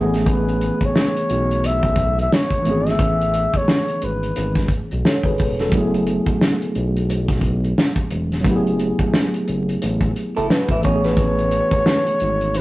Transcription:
Already playing: A1 E3 A3 B3 C#4 G#4
0.14 snare, closed hi-hat
0.26 B4, kick, closed hi-hat
0.49 closed hi-hat
0.61 closed hi-hat
0.81 kick, closed hi-hat
0.85 C#5
0.96 snare
1.16 closed hi-hat
1.30 B1, closed hi-hat
1.51 closed hi-hat
1.64 E5, closed hi-hat
1.83 kick, closed hi-hat
1.96 kick, closed hi-hat
2.19 E5, closed hi-hat
2.33 C#5, snare
2.51 kick, closed hi-hat
2.62 E3 A3, closed hi-hat
2.66 G#1 B3 C#4
2.71 G#4
2.87 E5, snare, closed hi-hat
2.99 A1, kick, closed hi-hat
3.21 closed hi-hat
3.34 closed hi-hat
3.54 C#5, kick, closed hi-hat
3.68 snare
3.88 closed hi-hat
4.02 G#1 B4, closed hi-hat
4.23 closed hi-hat
4.36 G#1, closed hi-hat
4.55 kick, snare, closed hi-hat
4.68 kick, closed hi-hat
4.91 B1, closed hi-hat
5.05 A4 C#5, snare
5.23 G#1 G#4 B4, kick, closed hi-hat
5.38 E1, kick, open hi-hat
5.59 F#4 A4, snare, closed hi-hat
5.69 F#1 F#3 G#3, kick, closed hi-hat
5.73 B3 E4
5.78 A3 G#4
5.94 closed hi-hat
6.07 closed hi-hat
6.26 kick, closed hi-hat
6.41 snare
6.62 closed hi-hat
6.75 B1, closed hi-hat
6.97 closed hi-hat
7.10 closed hi-hat
7.28 kick, snare, closed hi-hat
7.41 kick, closed hi-hat
7.64 closed hi-hat
7.78 snare
7.96 kick, closed hi-hat
8.11 E1, closed hi-hat
8.32 snare, closed hi-hat
8.41 F#3 A3, kick
8.45 F#1 B3 E4, closed hi-hat
8.49 G4
8.56 G#4
8.67 closed hi-hat
8.79 closed hi-hat
8.99 kick, closed hi-hat
9.14 snare
9.34 closed hi-hat
9.48 F#1, closed hi-hat
9.69 closed hi-hat
9.82 A1, closed hi-hat
10.01 kick, closed hi-hat
10.16 closed hi-hat
10.37 F#1 E4 A4, closed hi-hat
10.50 F#4 B4, snare
10.68 A1 B4 E5, kick, closed hi-hat
10.80 E3 A3, closed hi-hat
10.84 A1 B3 C#4 G#4 C#5, kick
10.89 F#4
10.95 G#4
11.04 F#4 B4, snare, closed hi-hat
11.17 kick, closed hi-hat
11.39 closed hi-hat
11.51 closed hi-hat
11.71 kick, closed hi-hat
11.86 snare
12.07 closed hi-hat
12.20 G#1, closed hi-hat
12.41 closed hi-hat
12.54 B4, closed hi-hat

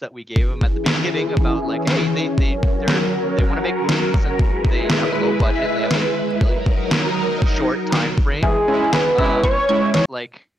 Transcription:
0.36 E3 C#4 G#4, kick
0.61 kick
0.86 snare
1.37 kick
1.87 snare
2.38 F#3 A#4, kick
2.63 kick
2.88 snare
3.39 kick
3.89 snare
4.14 kick
4.39 G#3 E4 B4, kick
4.65 kick
4.90 snare
5.40 kick
5.91 snare
6.41 F#3 D#4 A#4, kick
6.66 kick
6.91 snare
7.42 kick
7.92 snare
8.18 kick
8.43 E3 G#4, kick
8.68 G#3 C#4 E4
8.93 G#4 B4, snare
9.18 G#3 C#4 E4 E5, kick
9.43 C#5 C#6, kick
9.69 G#3 C#4 E4 G#6
9.94 E3 C#5, snare

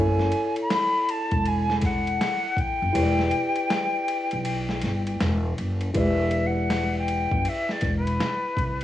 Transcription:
Already playing: F#1 E4 A4 C#5
0.00 G#5
0.19 snare
0.32 ride
0.56 ride
0.62 B5
0.70 snare, hi-hat pedal, ride
1.09 A5, ride
1.31 E1, kick, ride
1.45 G#5, ride
1.70 snare
1.81 F#5, kick, snare, ride
2.07 ride
2.21 snare, hi-hat pedal, ride
2.57 G5, kick, ride
2.82 F#1
2.93 E1 E4 G4 B4 C#5, ride
3.03 D5
3.19 snare
3.31 ride
3.56 ride
3.70 snare, hi-hat pedal, ride
4.08 ride
4.31 B1, ride
4.45 ride
4.69 snare
4.81 G1, snare, ride
5.07 ride
5.20 E1, snare, hi-hat pedal, ride
5.58 F#1, ride
5.81 ride
5.94 E1 E4 G4 B4 D5 E5, kick, ride
6.31 ride
6.46 F#5
6.70 snare, hi-hat pedal, ride
6.98 G5
7.08 ride
7.31 F#1, kick
7.45 E5, ride
7.69 D5, snare
7.81 E1, kick, snare, ride
7.96 B4
8.07 ride
8.20 snare, hi-hat pedal, ride
8.57 C2, kick, ride

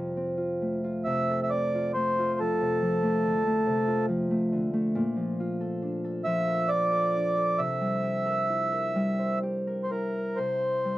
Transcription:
Already playing: F2 C3 G4
0.17 C4
0.37 F4
0.62 A3
0.84 F4
1.04 C3 E5
1.30 A4
1.43 E5
1.50 C4 D5
1.75 F4
1.94 A3 C5
2.19 F4
2.40 F2 A4
2.61 C3
2.82 F3
3.03 A3
3.25 D3
3.47 A3
3.66 C3
3.87 F4
4.09 F3
4.31 A3
4.52 D3
4.74 A3
4.95 A#2
5.16 F3
5.40 F4
5.61 A4
5.82 D4
6.04 A4
6.24 F3 E5
6.48 A#4
6.69 F4 D5
6.91 A4
7.15 D4
7.38 A4
7.58 C3 E5
7.81 G3
8.03 G4
8.26 A#4
8.49 E4
8.72 A#4
8.96 G3
9.19 C5
9.43 G4
9.67 A#4
9.83 C5
9.91 E4 A#4
10.16 A#4
10.36 C3 C5
10.85 G3

